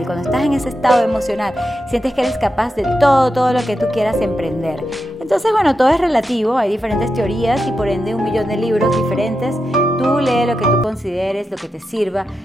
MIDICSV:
0, 0, Header, 1, 2, 480
1, 0, Start_track
1, 0, Tempo, 643087
1, 675, Time_signature, 3, 2, 24, 8
1, 3094, Tempo, 695249
1, 5014, Tempo, 626959
1, 6934, Tempo, 607903
1, 8042, End_track
2, 0, Start_track
2, 0, Title_t, "Felt piano"
2, 0, Program_c, 0, 0
2, 0, Control_c, 0, 64, 127
2, 0, Note_on_c, 0, 41, 66
2, 0, Note_on_c, 0, 48, 44
2, 0, Note_on_c, 0, 72, 92
2, 0, Note_on_c, 0, 77, 83
2, 189, Note_on_c, 0, 75, 84
2, 199, Note_on_c, 0, 63, 42
2, 202, Note_off_c, 0, 77, 0
2, 202, Note_on_c, 0, 53, 43
2, 206, Note_on_c, 0, 68, 44
2, 486, Note_off_c, 0, 48, 0
2, 614, Note_off_c, 0, 75, 0
2, 618, Note_on_c, 0, 74, 64
2, 644, Note_off_c, 0, 41, 0
2, 666, Note_off_c, 0, 72, 0
2, 666, Note_on_c, 0, 72, 90
2, 673, Note_off_c, 0, 74, 0
2, 689, Control_c, 0, 64, 0
2, 797, Control_c, 0, 64, 127
2, 1169, Note_on_c, 0, 77, 83
2, 1175, Note_off_c, 0, 72, 0
2, 1650, Note_on_c, 0, 75, 74
2, 1652, Note_off_c, 0, 77, 0
2, 2091, Note_off_c, 0, 63, 0
2, 2092, Note_off_c, 0, 53, 0
2, 2095, Note_off_c, 0, 68, 0
2, 2120, Note_on_c, 0, 77, 88
2, 2121, Note_off_c, 0, 75, 0
2, 2131, Note_on_c, 0, 46, 57
2, 2137, Control_c, 0, 64, 0
2, 2243, Control_c, 0, 64, 127
2, 2601, Note_on_c, 0, 58, 42
2, 2834, Note_on_c, 0, 74, 80
2, 2843, Note_off_c, 0, 77, 0
2, 3085, Note_on_c, 0, 72, 72
2, 3088, Note_off_c, 0, 74, 0
2, 3094, Note_on_c, 0, 62, 36
2, 3095, Note_on_c, 0, 53, 34
2, 3101, Note_on_c, 0, 67, 40
2, 3376, Note_off_c, 0, 58, 0
2, 3543, Note_off_c, 0, 46, 0
2, 3559, Note_on_c, 0, 70, 66
2, 3563, Note_off_c, 0, 72, 0
2, 3582, Control_c, 0, 64, 0
2, 3685, Control_c, 0, 64, 127
2, 4776, Note_off_c, 0, 70, 0
2, 4987, Note_off_c, 0, 53, 0
2, 4987, Note_off_c, 0, 62, 0
2, 4990, Note_off_c, 0, 67, 0
2, 5006, Note_on_c, 0, 80, 74
2, 5007, Note_on_c, 0, 29, 53
2, 5013, Note_on_c, 0, 68, 60
2, 5018, Note_on_c, 0, 41, 55
2, 5029, Control_c, 0, 64, 0
2, 5173, Control_c, 0, 64, 127
2, 5262, Note_on_c, 0, 53, 39
2, 5473, Note_off_c, 0, 68, 0
2, 5501, Note_off_c, 0, 80, 0
2, 5504, Note_on_c, 0, 79, 73
2, 5510, Note_on_c, 0, 67, 50
2, 5515, Note_on_c, 0, 63, 42
2, 5649, Note_off_c, 0, 53, 0
2, 5741, Note_on_c, 0, 65, 47
2, 5892, Note_off_c, 0, 63, 0
2, 5954, Note_off_c, 0, 67, 0
2, 5979, Note_on_c, 0, 80, 72
2, 5981, Note_off_c, 0, 79, 0
2, 5988, Note_on_c, 0, 68, 56
2, 5989, Note_on_c, 0, 63, 43
2, 6123, Note_off_c, 0, 65, 0
2, 6224, Note_on_c, 0, 53, 48
2, 6365, Note_off_c, 0, 63, 0
2, 6422, Note_off_c, 0, 29, 0
2, 6428, Note_off_c, 0, 41, 0
2, 6429, Note_off_c, 0, 68, 0
2, 6454, Note_on_c, 0, 84, 92
2, 6455, Note_on_c, 0, 29, 62
2, 6456, Note_off_c, 0, 80, 0
2, 6464, Note_on_c, 0, 72, 67
2, 6466, Note_on_c, 0, 41, 61
2, 6471, Control_c, 0, 64, 0
2, 6603, Note_off_c, 0, 53, 0
2, 6616, Control_c, 0, 64, 127
2, 6709, Note_on_c, 0, 48, 50
2, 6941, Note_on_c, 0, 63, 49
2, 7087, Note_off_c, 0, 48, 0
2, 7149, Note_off_c, 0, 72, 0
2, 7174, Note_on_c, 0, 86, 107
2, 7176, Note_off_c, 0, 84, 0
2, 7177, Note_on_c, 0, 74, 75
2, 7186, Note_on_c, 0, 65, 55
2, 7325, Note_off_c, 0, 63, 0
2, 7401, Note_off_c, 0, 74, 0
2, 7410, Note_on_c, 0, 87, 92
2, 7417, Note_off_c, 0, 86, 0
2, 7417, Note_on_c, 0, 75, 78
2, 7422, Note_on_c, 0, 63, 49
2, 7567, Note_off_c, 0, 65, 0
2, 7656, Note_on_c, 0, 53, 56
2, 7803, Note_off_c, 0, 63, 0
2, 7863, Note_off_c, 0, 29, 0
2, 7864, Note_off_c, 0, 75, 0
2, 7869, Note_off_c, 0, 41, 0
2, 7882, Note_on_c, 0, 86, 112
2, 7890, Note_on_c, 0, 34, 72
2, 7892, Note_off_c, 0, 87, 0
2, 7894, Note_on_c, 0, 46, 69
2, 7895, Note_off_c, 0, 53, 0
2, 7895, Note_on_c, 0, 74, 82
2, 7910, Control_c, 0, 64, 0
2, 8042, Note_off_c, 0, 34, 0
2, 8042, Note_off_c, 0, 46, 0
2, 8042, Note_off_c, 0, 74, 0
2, 8042, Note_off_c, 0, 86, 0
2, 8042, End_track
0, 0, End_of_file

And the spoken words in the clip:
Y cuando estás en ese estado emocional, sientes que eres capaz de todo, todo lo que tú quieras emprender. Entonces, bueno, todo es relativo, hay diferentes teorías y por ende un millón de libros diferentes. Tú lee lo que tú consideres, lo que te sirva,